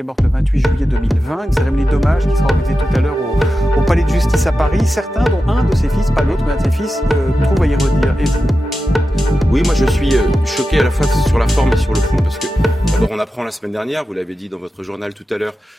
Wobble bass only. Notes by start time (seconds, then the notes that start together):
0.18 G1
0.79 G1
1.02 G1
1.49 G1
1.72 G1
2.03 G1
2.64 G1
2.87 G1
3.33 G1
3.56 G1
3.88 A1
4.49 A1
4.72 A1
5.18 A1
5.41 A1
5.72 D1
6.33 D1
6.56 D1
7.02 D1
7.26 C2
7.34 C2
7.57 G1
8.18 G1
8.41 G1
8.87 G1
9.10 G1
9.41 G1
10.02 G1
10.25 G1
10.72 G1
10.95 G1
11.26 A1
11.87 A1
12.10 A1
12.56 A1
12.79 A1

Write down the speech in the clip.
est morte le 28 juillet 2020. Une cérémonie d'hommage qui sera organisée tout à l'heure au, Palais de Justice à Paris. Certains, dont un de ses fils, pas l'autre, mais un de ses fils, euh, trouvent à y redire. Et vous? Oui, moi je suis euh, choqué à la fois sur la forme et sur le fond. Parce que d'abord, on apprend la semaine dernière, vous l'avez dit dans votre journal tout à l'heure,